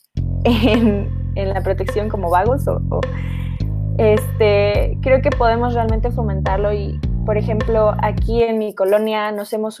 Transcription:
0.17 F1
0.74 cross-stick
1.88 cross-stick
2.46 F1
3.03 cross-stick
3.60 G#1
4.17 G1, cross-stick
4.75 G1, kick
5.32 kick, cross-stick
5.89 kick
6.17 D2
6.46 kick, cross-stick
7.03 A#1, kick
7.60 kick, cross-stick
8.18 kick

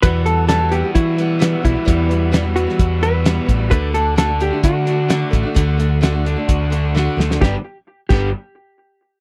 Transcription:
0.02 E2 B2 E3 G3 B3 F#4 B4 F#5 E6, kick, closed hi-hat
0.24 E3 G3 B3 F#4 A4, closed hi-hat
0.47 E2 B2 E3 G3 B3 F#4 A4, snare, closed hi-hat
0.59 E3 G3 B3 F#4
0.69 E3 G3 B3 F#4 G4, closed hi-hat
0.82 E3 G3 B3 F#4
0.95 E3 E4 F#4, kick, closed hi-hat
1.17 E3 G3 B3 F#4, closed hi-hat
1.39 E2 B2 E3 G3 B3 F#4, snare, closed hi-hat
1.62 B1 E3 G3 B3 E4 F#4, kick, closed hi-hat
1.73 E3 G3 B3 F#4
1.85 E2 B2 E3 G3 B3 F#4, kick, closed hi-hat
2.09 E3 G3 B3 F#4, closed hi-hat
2.31 E2 B2 E3 G3 B3 F#4, snare, closed hi-hat
2.43 E3 G3 B3 F#4
2.54 E3 G3 B3 F#4, closed hi-hat
2.67 E3 G3 B3 F#4, snare
2.79 E2 F#4, kick, closed hi-hat
3.01 E3 G3 B3 F#4 B4, closed hi-hat
3.24 E2 B2 E3 G3 B3 F#4, snare, closed hi-hat
3.46 A1 E3 G3 B3 F#4, kick, closed hi-hat
3.57 E3 G3 B3 F#4
3.70 D2 D3 A3 D4 F#4 A4 B4 D6, kick, closed hi-hat
3.93 D3 A3 D4 F#4 A4, closed hi-hat
4.16 D3 A3 D4 F#4 A4, snare, closed hi-hat
4.26 A3 D4 F#4
4.39 D3 A3 D4 F#4 G4, closed hi-hat
4.50 A3 D4 F#4
4.63 D3 F#4, kick, closed hi-hat
4.86 D3 A3 D4 F#4, closed hi-hat
5.09 D3 A3 D4 F#4, snare, closed hi-hat
5.31 A1 D3 A3 D4 F#4, kick, closed hi-hat
5.43 A3 D4 F#4
5.54 D2 D3 A3 D4 F#4 C6, kick, closed hi-hat
5.78 D3 A3 D4 F#4, closed hi-hat
6.01 D3 A3 D4 F#4, snare, closed hi-hat
6.12 A3 D4 F#4
6.25 D3 A3 D4 F#4, closed hi-hat
6.36 A3 D4 F#4
6.48 D2 F#4, kick, closed hi-hat
6.70 D3 A3 D4 F#4, closed hi-hat
6.95 D3 A3 D4 F#4, snare
7.17 D2 D3 A3 D4 F#4, snare
7.30 A3 D4 F#4, snare
7.41 G1 G2 D3 G3 B3 D4 G4 B4, kick, snare
8.09 G1 G2 D3 G3 B3 D4 G4, kick, crash

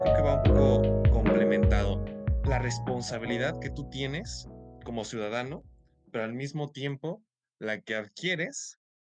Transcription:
Already playing: B2 B3 E4 A4 B4 C#5 E5 F#5 A5
0.06 F#1 D#5, closed hi-hat
0.28 E5
0.44 G#1 G#3 D#4 F#4 A#4, kick, closed hi-hat
0.49 C5
0.56 C#5
0.84 closed hi-hat
1.05 kick, closed hi-hat
1.24 G#3 D#4 F#4, snare, clap, closed hi-hat
1.28 A#4 C#5
1.63 F#1, kick, closed hi-hat
1.84 closed hi-hat
2.07 closed hi-hat
2.27 kick
2.44 A#1 A#5, kick, closed hi-hat
2.68 G#5, closed hi-hat
2.86 G#1 F#5, snare, clap, closed hi-hat
3.08 D#5
3.24 B1 B2 B3 E4 A4, closed hi-hat
3.29 C#5
3.65 B1, kick, closed hi-hat
4.04 closed hi-hat
4.25 kick, closed hi-hat
4.44 B2 B3 E4 A4, snare, clap, closed hi-hat
4.49 E5
4.83 kick, closed hi-hat
5.04 closed hi-hat
5.27 closed hi-hat
5.47 muted upright bass stroke, kick
5.64 C#2, kick, closed hi-hat
6.07 snare, clap
6.46 A1, snare

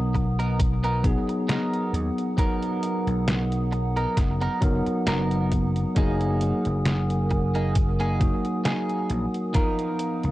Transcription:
Already playing: B1 F#3 B3 D#4 A#4 F#5 A#5 D#6
0.14 muted clean electric guitar stroke, kick, closed hi-hat
0.39 B3 D#4 A#4, closed hi-hat
0.59 kick, closed hi-hat
0.83 B3 D#4 A#4, closed hi-hat
1.03 F#3 B3 D#4 G#4, kick, closed hi-hat
1.29 muted clean electric guitar stroke, closed hi-hat
1.48 B3 D#4 A#4, snare, closed hi-hat
1.74 closed hi-hat
1.93 D#2, closed hi-hat
2.19 closed hi-hat
2.37 F#3 B3 D#4 A#4, kick, closed hi-hat
2.63 closed hi-hat
2.83 closed hi-hat
3.07 B1, closed hi-hat
3.28 snare, closed hi-hat
3.52 closed hi-hat
3.72 muted clean electric guitar stroke, closed hi-hat
3.97 B3 D#4 A#4, closed hi-hat
4.17 F#1, kick, snare, closed hi-hat
4.41 B3 D#4 A#4, closed hi-hat
4.61 F#1 F#3 B3 D#4 A#4, kick, closed hi-hat
4.87 muted clean electric guitar stroke, muted slap bass stroke, closed hi-hat
5.06 F#1 B3 D#4 A#4, snare, closed hi-hat
5.31 closed hi-hat
5.52 kick, closed hi-hat
5.76 closed hi-hat
5.95 F#1 F#3 A#3 D#4 G#4 A#4 G#5, kick, closed hi-hat
6.21 closed hi-hat
6.41 closed hi-hat
6.65 F#1, closed hi-hat
6.85 snare, closed hi-hat
7.10 closed hi-hat
7.30 muted clean electric guitar stroke, kick, closed hi-hat
7.55 A#3 D#4 G#4, closed hi-hat
7.75 kick, closed hi-hat
7.99 A#3 D#4 G#4, closed hi-hat
8.19 F#3 A#3 D#4 F#4, kick, closed hi-hat
8.44 muted clean electric guitar stroke, closed hi-hat
8.65 A#3 D#4 G#4, snare, closed hi-hat
8.89 closed hi-hat
9.09 A#1, closed hi-hat
9.34 closed hi-hat
9.53 F3 B3 D#4 F4 A#4 F5 A#5, kick, closed hi-hat
9.79 closed hi-hat
9.99 closed hi-hat
10.24 C#2, closed hi-hat

